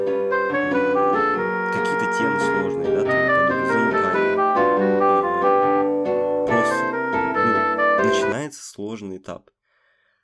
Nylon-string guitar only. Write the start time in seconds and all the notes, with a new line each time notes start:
Already playing: G3
0.06 C#4 F4 B4
0.49 D3
0.71 C#4 F4 B4
1.13 A#3 F4 G#4
1.33 F#3
1.76 A#3 F4 G#4
2.20 C#3
2.40 A#3 F4 G#4
2.84 A#3 D#4 G4
3.05 C3
3.49 A#3 D#4 G4
3.90 F3 A3 D#4 G4
4.12 A3 D#4 G4
4.55 B3 D4 F#4
4.77 G3
5.41 B3 D4
5.62 D3
6.05 B3 D4 F#4
6.48 C3 A#3 E4 A4
7.13 A#3 E4 A4
7.34 G2
7.55 A#3 E4 A4
7.98 A3 E4 G4
8.18 F3